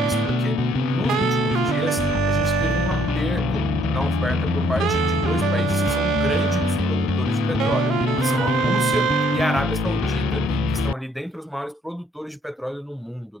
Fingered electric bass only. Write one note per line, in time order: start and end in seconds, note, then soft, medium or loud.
0.12 0.26 A2 medium
0.29 0.54 B2 loud
0.58 0.73 B2 medium
0.75 1.00 C3 medium
1.04 1.19 C3 medium
1.21 1.46 B2 medium
1.51 1.65 B2 medium
1.68 1.93 D3 medium
1.97 2.12 F#1 medium
2.14 2.39 G1 medium
2.43 2.58 G1 medium
2.61 2.86 B1 medium
2.91 3.05 B1 medium
3.08 3.32 B1 medium
3.37 3.51 B1 medium
3.54 3.79 D2 medium
3.83 3.98 D2 medium
4.00 4.25 E2 medium
4.30 4.44 E2 medium
4.47 4.71 F2 medium
4.76 4.90 F2 medium
4.94 5.18 E2 medium
5.23 5.37 E2 medium
5.39 5.64 G2 medium
5.70 5.88 G2 medium
5.86 6.11 D2 loud
6.15 6.30 D2 medium
6.33 6.57 F#2 medium
6.61 6.76 F#2 medium
6.79 7.04 F#2 medium
7.08 7.22 F#2 medium
7.26 7.50 A2 medium
7.54 7.69 A2 medium
7.72 7.96 B2 medium
8.01 8.15 B2 medium
8.18 8.42 C3 medium
8.47 8.62 C3 medium
8.63 8.88 B2 medium
8.93 9.08 B2 medium
9.10 9.35 D3 medium
9.39 9.58 D3 medium
9.56 9.81 A1 medium
9.85 10.00 A1 medium
10.03 10.27 C#2 medium
10.32 10.46 C#2 medium
10.49 10.74 C#2 medium
10.78 10.93 C#2 medium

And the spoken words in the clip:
Isso porque nos últimos dias a gente teve um aperto na oferta por parte de dois países que são grandes produtores de petróleo, que são a Rússia e a Arábia Saudita, que estão ali dentre os maiores produtores de petróleo no mundo.